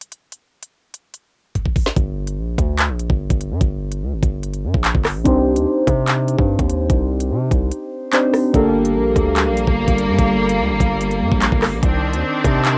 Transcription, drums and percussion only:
0.01 closed hi-hat medium
0.12 closed hi-hat medium
0.32 closed hi-hat medium
0.63 closed hi-hat medium
0.94 closed hi-hat medium
1.14 closed hi-hat medium
1.55 kick medium
1.55 closed hi-hat medium
1.66 kick medium
1.76 kick medium
1.76 open hi-hat medium
1.86 snare medium
1.96 kick loud
1.96 closed hi-hat medium
2.27 closed hi-hat medium
2.58 kick loud
2.58 closed hi-hat medium
2.78 clap loud
2.78 closed hi-hat medium
2.99 closed hi-hat medium
3.10 kick medium
3.30 kick medium
3.30 closed hi-hat medium
3.41 closed hi-hat medium
3.61 kick loud
3.61 closed hi-hat medium
3.92 closed hi-hat medium
4.23 kick loud
4.23 closed hi-hat medium
4.43 closed hi-hat medium
4.53 closed hi-hat soft
4.74 kick loud
4.84 clap loud
4.84 closed hi-hat medium
4.95 kick loud
5.05 cross-stick loud
5.05 clap medium
5.05 open hi-hat medium
5.25 kick loud
5.25 closed hi-hat medium
5.56 closed hi-hat medium
5.87 kick loud
5.87 closed hi-hat medium
6.07 clap loud
6.07 closed hi-hat medium
6.28 closed hi-hat medium
6.38 kick loud
6.59 kick medium
6.59 closed hi-hat medium
6.70 closed hi-hat medium
6.90 kick loud
6.90 closed hi-hat medium
7.20 closed hi-hat medium
7.51 kick loud
7.51 closed hi-hat medium
7.72 closed hi-hat medium
8.13 clap loud
8.13 closed hi-hat medium
8.34 cross-stick loud
8.34 open hi-hat medium
8.54 kick loud
8.54 closed hi-hat medium
8.85 closed hi-hat medium
9.16 kick loud
9.16 closed hi-hat medium
9.36 clap loud
9.36 closed hi-hat medium
9.57 closed hi-hat medium
9.67 kick medium
9.88 kick loud
9.88 closed hi-hat medium
9.98 closed hi-hat medium
10.19 kick loud
10.19 closed hi-hat medium
10.49 closed hi-hat medium
10.80 kick loud
10.80 closed hi-hat medium
11.01 closed hi-hat medium
11.11 closed hi-hat soft
11.32 kick medium
11.42 clap loud
11.42 closed hi-hat medium
11.52 kick loud
11.62 cross-stick loud
11.62 clap medium
11.62 open hi-hat medium
11.83 kick loud
11.83 closed hi-hat medium
12.14 closed hi-hat medium
12.45 kick loud
12.45 closed hi-hat medium
12.65 clap loud
12.65 closed hi-hat medium

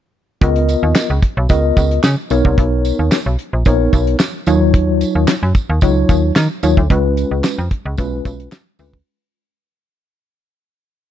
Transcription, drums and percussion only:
0.41 kick loud
0.41 closed hi-hat loud
0.56 closed hi-hat medium
0.69 closed hi-hat medium
0.69 tambourine medium
0.95 snare loud
0.95 clap medium
0.95 closed hi-hat medium
0.95 tambourine medium
1.23 kick medium
1.23 closed hi-hat medium
1.49 kick loud
1.49 closed hi-hat medium
1.49 tambourine soft
1.77 kick medium
1.77 closed hi-hat medium
1.77 tambourine soft
1.91 closed hi-hat medium
2.03 snare loud
2.03 clap medium
2.03 closed hi-hat medium
2.03 tambourine medium
2.30 closed hi-hat medium
2.30 tambourine medium
2.45 kick medium
2.58 kick loud
2.58 closed hi-hat loud
2.85 closed hi-hat medium
2.85 tambourine soft
3.11 snare loud
3.11 clap medium
3.11 closed hi-hat medium
3.11 tambourine medium
3.39 closed hi-hat medium
3.65 kick loud
3.65 closed hi-hat medium
3.65 tambourine medium
3.93 kick medium
3.93 closed hi-hat medium
3.93 tambourine soft
4.07 closed hi-hat medium
4.19 snare loud
4.19 clap medium
4.19 closed hi-hat medium
4.19 tambourine medium
4.46 closed hi-hat medium
4.46 tambourine medium
4.74 kick loud
4.74 closed hi-hat loud
5.01 closed hi-hat medium
5.01 tambourine soft
5.27 snare loud
5.27 clap medium
5.27 closed hi-hat medium
5.27 tambourine medium
5.55 kick medium
5.55 closed hi-hat medium
5.55 tambourine soft
5.81 kick loud
5.81 closed hi-hat medium
5.81 tambourine soft
6.09 kick medium
6.09 closed hi-hat medium
6.09 tambourine soft
6.36 snare loud
6.36 clap medium
6.36 closed hi-hat medium
6.36 tambourine medium
6.63 closed hi-hat medium
6.63 tambourine medium
6.77 kick medium
6.90 kick loud
6.90 closed hi-hat loud
7.17 closed hi-hat medium
7.17 tambourine medium
7.44 snare loud
7.44 clap medium
7.44 closed hi-hat medium
7.44 tambourine medium
7.71 kick medium
7.71 closed hi-hat medium
7.98 kick loud
7.98 closed hi-hat medium
7.98 tambourine soft
8.25 kick medium
8.25 closed hi-hat medium
8.25 tambourine medium
8.40 closed hi-hat medium
8.52 snare loud
8.52 clap medium
8.52 closed hi-hat medium
8.52 tambourine medium
8.79 open hi-hat medium
8.79 tambourine medium
8.93 kick medium

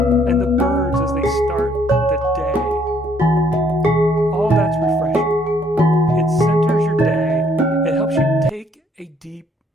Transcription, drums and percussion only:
0.12 kendang slap soft
0.43 kendang slap soft
0.60 kendang high medium
0.76 kendang slap soft
0.93 kendang low soft
1.09 kendang slap soft
1.26 kendang low soft
1.58 kendang high soft
1.75 kendang slap soft
1.91 kendang low medium
2.39 kendang slap soft
2.55 kendang high medium
2.71 kendang slap soft
3.04 kendang slap soft
3.37 kendang slap soft
3.53 kendang low medium
3.70 kendang slap soft
3.86 kendang low soft
4.35 kendang slap soft
4.50 kendang low medium
4.99 kendang slap soft
5.15 kendang high medium
5.31 kendang slap soft
5.62 kendang slap soft
5.77 kendang high medium
5.93 kendang slap soft
6.08 kendang low soft
6.23 kendang slap soft
6.38 kendang low soft
6.69 kendang high soft
6.85 kendang slap soft
7.00 kendang low medium
7.15 kendang slap soft
7.44 kendang slap soft
7.58 kendang high medium
7.72 kendang slap soft
8.44 kendang low soft

